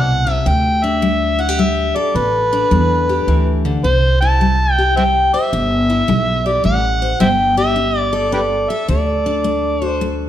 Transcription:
Already playing: C2 B2 E4 G4 F#5
0.27 C3
0.31 E5
0.46 D2 D3 G5
0.84 D4 E5
1.02 G3
1.39 E4 F#5
1.49 G4
1.59 G3 E5
1.96 A4 D5
2.15 A1 D3 B4
2.53 D4
2.71 E2 G3
3.09 G4
3.27 D2 E3
3.65 D3
3.84 C2 C3 C5
4.21 E4 A5
4.41 G3
4.73 G5
4.78 G4
4.97 G3 C5 E5 G5
5.34 C5 E5
5.53 G1 C3
5.90 E4
6.08 B1 G3
6.46 G4 D5
6.64 A1 G3 F#5
7.02 C5
7.20 G1 G3 C5 E5 G5
7.57 G4 E5
7.76 D4
7.99 D5
8.13 A4 D5
8.32 D4 G4 B4 D5
8.70 A4 E5
8.88 D2 D3 D5
9.26 D4
9.44 A3
9.82 F#4
9.86 C5
10.01 A3

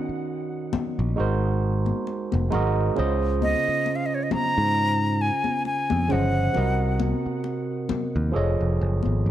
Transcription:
Already playing: D#3 C#4 D#4 F#4 D#5
0.09 muted picked electric bass stroke
0.73 muted picked electric bass stroke, muted conga, high conga, low conga
0.99 A#1
1.16 G#1 G#3 D#4 F#4 A#4
1.20 C5
1.86 high conga
2.07 muted conga
2.32 F1, high conga
2.50 G#1 G#3 D#4 F#4 A#4, muted conga, low conga
2.55 D#5
2.95 C#3 C#4 F4 C5, muted conga
2.99 C#2 D#5
3.42 D#5, high conga
3.68 muted picked electric bass stroke
3.86 muted conga
3.96 F5
4.06 D#5
4.15 C#5
4.23 D#5
4.31 A#5, muted picked electric bass stroke, high conga, low conga
4.58 G#2
5.21 G#5
5.44 high conga
5.65 G#5, muted conga
5.90 F2, high conga
6.08 C#3 F3 C#4 C5 F#5, muted conga, low conga
6.12 G1 D#5
6.53 C3 C4 F#4 A#4, muted conga, low conga
6.57 C2 D#5
7.00 muted conga, high conga
7.26 muted picked electric bass stroke
7.44 muted conga
7.89 muted picked electric bass stroke, muted conga, high conga, low conga
8.16 D#2
8.32 F3 F4 G#4 A4 C#5
8.36 F1 D#5
8.61 F1
8.81 F#1
9.03 G#1, high conga
9.26 A1

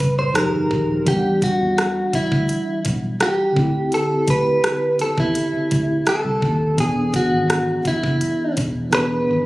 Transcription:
Already playing: A2 G3 C#4 B4
0.00 F#1, kick, closed hi-hat
0.19 C5
0.33 F1 F3 D#4 G4 A#4, cross-stick, closed hi-hat
0.37 G#4
0.53 G1
0.71 D#1, kick
1.02 E3 D4
1.06 E2 G4 F#5, kick, closed hi-hat
1.11 G3
1.42 F#4, kick, closed hi-hat
1.60 E2
1.78 cross-stick, closed hi-hat
2.13 E4, muted fingered electric bass stroke, kick, closed hi-hat
2.32 D2, kick
2.49 closed hi-hat
2.85 B1, kick, closed hi-hat
3.20 G4, cross-stick, closed hi-hat
3.52 D3 C4
3.56 D2 E4, kick
3.61 G4
3.92 A4, closed hi-hat
4.28 D2 B4, kick, closed hi-hat
4.64 cross-stick, closed hi-hat
4.99 A4, muted fingered electric bass stroke, closed hi-hat
5.18 E2 E4, kick
5.35 closed hi-hat
5.54 muted fingered electric bass stroke
5.71 D2, kick, closed hi-hat
6.07 A4, cross-stick, closed hi-hat
6.25 C2
6.42 D#2, kick
6.74 E3 B3
6.78 E1 D4 G#4, kick, closed hi-hat
7.14 F#4, kick, closed hi-hat
7.32 G#1
7.50 cross-stick, closed hi-hat
7.85 E4, muted fingered electric bass stroke, kick, closed hi-hat
8.04 F#1, kick
8.21 closed hi-hat
8.57 E1, kick, closed hi-hat
8.90 E1 E3 B3 D4 G4, cross-stick, closed hi-hat
8.95 B4
9.01 G#4
9.28 G#1

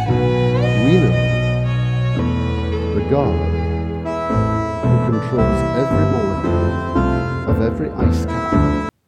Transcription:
0.06 B1 B2 D#3 F#3 B3 F#4 B4
0.62 D#5
1.12 D#5
1.67 C#5
2.15 E2 E3 A3 B3 A4
2.19 B4
2.73 A4
2.99 G#4
3.21 E2 E3 G#3 B3
3.25 G#4
4.05 E4 E5
4.30 A1 A2 E3 A3 C4 A4
4.83 E1 E2 E3 A3 C4 A4
5.12 D4 D5
5.37 C2 C3 E3 A#3 C4 E4 G4 E5
5.90 G1 G2 E3 A#3 C4 G4
6.17 D#2
6.23 D2
6.30 D#2
6.37 E2
6.43 F2 F3 A3 C4 A4 C5
6.95 C2 C3 F3 A3 C4 F4 A4 F5
7.47 E2 E3 A3 C4 A4
7.99 E2 E3 A3 C4 A4
8.28 E4 E5
8.52 D2 D3 F3 A3 D4 A4

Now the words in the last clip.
we know the God who controls every molecule of every ice cap